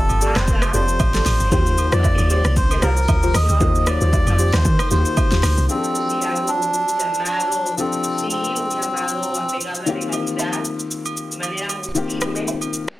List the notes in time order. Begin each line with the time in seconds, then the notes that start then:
Already playing: F3 C4 G4 A4 F5
0.09 G1, high agogo, shaker
0.21 G4 A4 D5, shaker
0.36 F1 C5, cross-stick, snare, shaker
0.48 kick, shaker
0.62 cross-stick, high agogo, shaker
0.73 F1 F3 C4 G4 A4 C5 C#5 D5, shaker
0.82 D5
0.88 shaker
1.00 A1, kick, high agogo, low woodblock, shaker
1.14 G4 A4 D5, snare, shaker
1.26 A1, snare, open hi-hat, high agogo, shaker
1.40 G1, shaker
1.51 D#2 D#3 A#3 F4 G4 C5, kick, shaker
1.67 shaker
1.78 high agogo, shaker
1.92 F2 F4 G4 C5 D5, cross-stick, shaker
2.04 kick, low woodblock, shaker
2.18 D#2, high agogo, shaker
2.30 F4 G4 C5 D5, shaker
2.45 C2, cross-stick, shaker
2.56 C5, kick, shaker
2.71 high agogo, shaker
2.82 C2 F4 G4 A#4 C5, cross-stick, shaker
2.97 shaker
3.08 D2, kick, high agogo, low woodblock, shaker
3.23 F4 G4 C5, shaker
3.34 D#2 D#5, cross-stick, open hi-hat, high agogo, shaker
3.49 D2, shaker
3.60 D#2 D#3 A#3 F4 G4 C5, kick, shaker
3.75 shaker
3.87 D5, cross-stick, high agogo, shaker
4.01 D#2 F4 G4 C5, shaker
4.13 kick, low woodblock, shaker
4.27 F2, high agogo, shaker
4.39 F4 G4 C5, shaker
4.53 D#2 C5, cross-stick, snare, shaker
4.65 D#3, kick, shaker
4.79 cross-stick, high agogo, shaker
4.91 D#2 D#3 A#3 F4 F#4 G4 C5, shaker
4.98 G4
5.06 shaker
5.17 kick, high agogo, low woodblock, shaker
5.31 D#2 F4 G4 C5, snare, shaker
5.43 D2, cross-stick, snare, open hi-hat, high agogo, shaker
5.57 C2, shaker
5.68 F3 C4 D4 G4 G#4, shaker
5.78 A4
5.84 shaker
5.95 shaker
6.10 shaker
6.22 shaker
6.36 shaker
6.48 D4, shaker
6.62 shaker
6.74 shaker
6.88 shaker
7.00 shaker
7.14 shaker
7.26 D4, shaker
7.40 shaker
7.52 shaker
7.66 shaker
7.77 F3 C4 D4 G4 A4, shaker
7.93 shaker
8.04 shaker
8.18 shaker
8.30 C4, shaker
8.44 shaker
8.56 shaker
8.71 shaker
8.82 shaker
8.97 shaker
9.08 shaker
9.23 shaker
9.35 shaker
9.49 shaker
9.61 shaker
9.75 shaker
9.86 D#3 A#3 C4 F4 G4, shaker
10.01 shaker
10.13 high agogo, shaker
10.27 shaker
10.39 low woodblock, shaker
10.53 high agogo, shaker
10.65 shaker
10.79 shaker
10.91 shaker
11.06 high agogo, shaker
11.17 shaker
11.32 shaker
11.43 high agogo, shaker
11.58 shaker
11.69 high agogo, shaker
11.84 shaker
11.95 D#3 A#3 C4 F4 G4, shaker
12.10 shaker
12.21 cross-stick, high agogo, shaker
12.36 shaker
12.48 low woodblock, shaker
12.61 high agogo, shaker
12.74 shaker